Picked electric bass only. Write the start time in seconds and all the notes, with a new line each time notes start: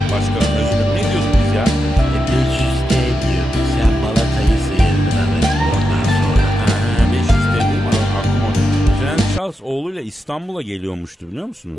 0.08 G1
0.39 D2
0.72 G1
1.02 G1
1.34 G1
1.66 D2
1.96 C2
2.28 C2
2.59 C2
2.91 C2
3.23 C2
3.55 C2
4.16 C2
4.79 G1
5.10 G1
5.41 D2
5.72 G1
6.04 G1
6.36 G1
6.65 G1
6.99 F2
7.30 G1
7.61 G1
7.92 G1
8.24 G1
8.56 G1
9.18 G1